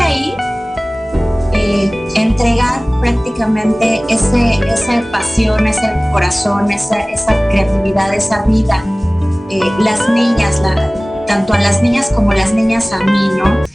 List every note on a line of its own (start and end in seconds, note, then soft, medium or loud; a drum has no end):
0.00 0.12 D2 medium
0.00 1.09 G3 medium
0.00 1.17 G3 medium
0.00 0.37 B3 medium
0.00 1.10 D4 medium
0.00 0.75 E4 medium
0.00 1.10 E4 medium
0.00 1.11 G4 medium
0.00 1.11 A4 medium
0.00 1.14 A4 medium
0.00 1.49 A4 medium
0.00 10.33 A4 medium
0.00 0.75 B4 medium
0.00 1.11 B4 medium
0.00 0.38 G5 loud
0.00 1.11 B5 medium
0.00 1.11 E6 medium
0.37 1.52 B3 medium
0.37 0.77 F#5 loud
0.76 1.55 E4 medium
0.76 1.56 E5 loud
1.13 1.62 E1 loud
1.13 3.02 E3 medium
1.13 4.64 E3 medium
1.13 3.02 B3 medium
1.13 3.02 D4 medium
1.13 3.03 F#4 medium
1.13 3.03 G4 medium
1.13 2.29 A4 medium
1.13 3.03 A4 medium
1.13 4.19 F#5 medium
1.13 10.33 A5 medium
1.13 4.19 D6 medium
1.52 2.67 D4 medium
1.52 3.82 B4 medium
1.52 1.92 D5 medium
1.72 muted fingered electric bass stroke soft
1.91 3.06 G4 medium
1.91 2.65 B4 medium
2.29 2.62 G1 medium
2.29 4.22 A4 medium
2.68 3.44 D4 medium
2.68 4.56 E5 medium
2.68 muted fingered electric bass stroke soft
2.87 3.19 B1 medium
2.93 4.78 A5 medium
3.06 3.83 G4 medium
3.17 4.84 B5 medium
3.45 4.60 D4 medium
3.64 3.82 F#4 medium
3.64 3.82 D5 medium
3.83 4.02 D4 medium
3.83 4.98 G4 medium
3.83 4.01 B4 medium
4.02 4.39 C#4 medium
4.02 4.21 A4 medium
4.20 4.70 G1 loud
4.20 7.24 G3 medium
4.20 7.32 G3 medium
4.20 7.25 D4 medium
4.20 7.25 E4 medium
4.20 5.37 A4 medium
4.20 7.26 A4 medium
4.20 7.26 B4 medium
4.20 7.26 E5 medium
4.20 10.33 B5 medium
4.59 5.75 B3 medium
4.59 6.90 G4 medium
4.59 4.82 C#5 medium
4.80 5.00 D5 loud
4.80 muted fingered electric bass stroke soft
4.85 7.12 B5 medium
4.99 6.14 E4 medium
4.99 5.20 B4 medium
5.20 5.58 C#5 medium
5.37 5.69 B1 medium
5.37 7.71 A4 medium
5.59 5.75 D5 medium
5.76 6.52 B3 medium
5.76 6.92 F#5 loud
5.76 muted fingered electric bass stroke soft
5.95 6.27 D2 medium
6.14 6.90 E4 medium
6.14 7.64 E5 medium
6.52 8.06 B3 medium
6.91 7.29 E4 medium
6.91 7.31 E5 loud
7.28 7.77 A1 loud
7.28 10.37 A2 medium
7.28 10.32 A3 medium
7.28 10.34 D4 medium
7.28 8.44 D4 medium
7.28 10.33 E4 medium
7.28 10.33 G4 medium
7.28 9.57 B4 medium
7.28 8.80 D5 medium
7.28 9.57 D5 medium
7.68 8.82 G3 medium
7.87 muted fingered electric bass stroke soft
8.06 9.20 B3 medium
8.45 8.77 B1 medium
8.45 10.37 D4 medium
8.83 9.59 G3 medium
8.83 muted fingered electric bass stroke soft
9.03 9.35 E2 medium
9.21 9.97 B3 medium
9.21 10.71 D4 medium
9.60 10.45 G3 medium
9.60 10.00 B4 medium
9.60 9.79 E5 medium
9.60 9.78 C#6 medium
9.80 9.98 D5 medium
9.80 9.98 B5 medium
9.98 10.45 B3 medium
9.98 10.17 C#5 medium
9.98 10.72 C#5 loud
9.98 10.17 A5 medium
10.18 10.55 B4 medium
10.18 10.54 G5 medium
10.35 10.85 D2 loud
10.35 13.40 D3 medium
10.35 11.90 D3 medium
10.35 13.40 D4 medium
10.35 13.41 E4 medium
10.35 10.75 F#4 medium
10.35 13.41 F#4 medium
10.35 13.65 A4 medium
10.35 13.65 F#5 medium
10.35 13.42 A5 medium
10.39 13.42 A4 medium
10.56 11.13 C#4 medium
10.75 11.33 F#4 medium
10.75 11.54 E5 loud
10.75 13.06 F#5 medium
10.94 11.70 A3 medium
10.94 muted fingered electric bass stroke soft
11.00 13.27 A5 medium
11.14 11.52 C#4 medium
11.33 11.91 F#4 medium
11.53 11.85 F#2 medium
11.53 12.31 D5 loud
11.71 12.47 A3 medium
11.90 13.44 D3 medium
11.90 12.29 F#4 medium
11.90 muted fingered electric bass stroke soft
12.10 12.42 A1 medium
12.10 12.66 C#4 medium
12.29 12.86 F#4 medium
12.29 12.96 C#5 loud
12.48 13.24 A3 medium
12.67 13.05 C#4 medium
12.87 13.44 F#4 medium
13.01 13.07 B4 medium
13.06 13.62 C#4 medium
13.06 13.45 C5 loud
13.25 13.65 A3 medium
13.43 13.65 D2 loud
13.43 13.65 D3 medium
13.43 13.65 D4 medium
13.43 13.65 E4 medium
13.43 13.65 F#4 medium
13.43 13.52 C5 medium
13.43 13.65 C#5 loud
13.43 13.65 A5 medium
13.53 13.65 A4 medium